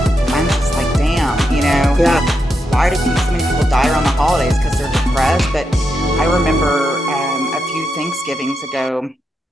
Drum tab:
CC |----------------|----------------|----------------|---x------------|
RD |x-x-x-x-x-x-x-x-|x-x-x-x-x-x-x-x-|x-x-x-x-x-x-x-x-|----------------|
HH |xxoxxxoxxxoxxxox|xxoxxxoxxooxxxox|xxoxxxoxxxoxxxox|----------------|
CP |--x-x-------x---|----x-------x---|--x-x-------x---|----------------|
SD |----------------|----------------|----------------|o---------------|
CG |--o----------o--|--o--------o----|--o----------o--|----------------|
BD |o---o---o-o-o---|o---o-o-o---o---|o---o---o-o-o---|o--o------------|

CC |----------------|
RD |----------------|
HH |----------------|
CP |----------------|
SD |----------------|
CG |----------------|
BD |----------------|